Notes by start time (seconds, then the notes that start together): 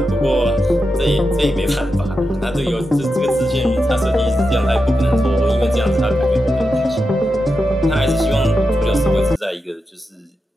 Already playing: G1 G3 G4 A#4 D5
0.08 G2 D5, cabasa
0.21 D3
0.33 D4
0.45 G2, cabasa
0.58 G2 C5, cabasa
0.70 F3
0.82 G3 A#4
0.94 G3, cabasa
1.07 D3, cabasa
1.19 F3, high tom
1.31 F3
1.44 D3, cabasa
1.56 G2, cabasa
1.68 D3
1.81 D4
1.93 G2, high tom, cabasa
2.05 G2, cabasa
2.17 F3, high tom
2.30 G3
2.42 G3, cabasa
2.54 D3, cabasa
2.67 F3
2.79 F3, high tom
2.91 D3, cabasa
3.03 C2 C3 E4 C5, cabasa
3.16 G3, high tom
3.28 G4
3.40 C3, cabasa
3.53 C3, cabasa
3.65 A#3
3.77 C4 D5
3.89 C4, high tom, cabasa
4.02 G3 E5, cabasa
4.14 A#3
4.26 A#3
4.39 G3 F5, cabasa
4.48 C3 E5, cabasa
4.57 D5
4.63 G3 E5
4.76 G4 D5
4.88 C3, cabasa
5.00 C3, cabasa
5.12 A#3, high tom
5.25 C4
5.37 C4, cabasa
5.49 G3, cabasa
5.62 A#3
5.74 A#3 C5
5.86 G3, high tom, cabasa
5.98 C3, cabasa
6.11 G3, high tom, cabasa
6.23 G4
6.35 C3, cabasa
6.48 C3 E5, cabasa
6.60 A#3, cabasa
6.72 C4, high tom
6.85 C4, cabasa
6.97 A1 A2 A3 A4 C5 E5, cabasa
7.09 G3, high tom
7.21 A3
7.34 A3, cabasa
7.46 D3 D5, cabasa
7.58 G3
7.71 G3
7.83 E3, high tom, cabasa
7.95 A2 E5, cabasa
8.08 E3
8.20 E4
8.32 A2, cabasa
8.44 A2 D5, cabasa
8.57 G3
8.69 A3 C5
8.81 A3, cabasa
8.94 D3, cabasa
9.06 G3, high tom
9.18 G3
9.30 E3, cabasa